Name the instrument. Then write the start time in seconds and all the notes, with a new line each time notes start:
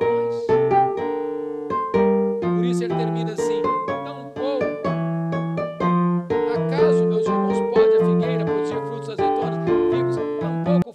nylon-string guitar
0.01 A#2 A#4
0.49 C3 A4
0.71 G4
0.97 D3 A#4
1.70 C5
1.94 G3 A#4
2.42 F3 F4
2.90 E3 G4
3.38 D3 A#4
3.64 C5
3.88 C#3 C#5
4.36 D3
4.61 D5
4.84 E3 C#5
5.32 C#5
5.57 D5
5.80 F3 C5
6.30 D3 A#4
6.55 E3
6.78 F3 A4
7.26 G3 C5
7.50 A#4
7.76 A3 A4
7.99 F3
8.22 E3
8.47 D3
8.71 C#3
9.18 D3 G4
9.42 E3
9.67 D3 F4
9.92 C3
10.17 D3
10.41 E3
10.66 F3